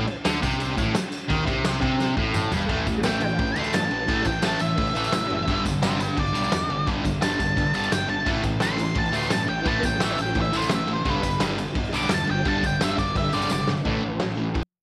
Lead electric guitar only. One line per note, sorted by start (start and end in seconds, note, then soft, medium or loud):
3.06 3.22 G5 medium
3.23 3.58 G5 medium
3.58 3.74 C6 medium
3.74 4.24 A5 medium
4.27 4.45 G5 medium
4.45 4.61 A5 loud
4.61 5.62 E5 loud
5.82 6.00 G4 medium
5.82 6.00 E5 loud
6.01 6.17 B4 medium
6.01 6.18 G5 medium
6.19 6.86 D5 loud
7.22 7.73 A5 loud
7.75 7.92 A5 medium
7.92 8.09 G5 loud
8.10 8.27 A5 loud
8.63 8.96 C6 loud
8.99 9.15 A5 loud
9.16 9.32 C6 loud
9.32 9.49 A5 loud
9.49 9.68 G5 medium
9.68 9.85 A5 loud
9.85 10.01 G5 loud
10.04 10.20 E5 loud
10.22 10.37 G5 loud
10.41 10.56 E5 loud
10.57 10.72 C5 loud
10.75 10.90 E5 loud
10.93 11.08 C5 medium
11.10 11.42 B4 loud
11.96 12.12 D6 loud
12.14 12.29 A5 loud
12.31 12.46 G5 loud
12.48 12.66 A5 loud
12.66 12.81 G5 loud
12.84 12.98 E5 loud
12.99 13.15 D5 medium
13.17 13.34 E5 loud
13.34 13.50 D5 loud
13.53 13.68 D5 loud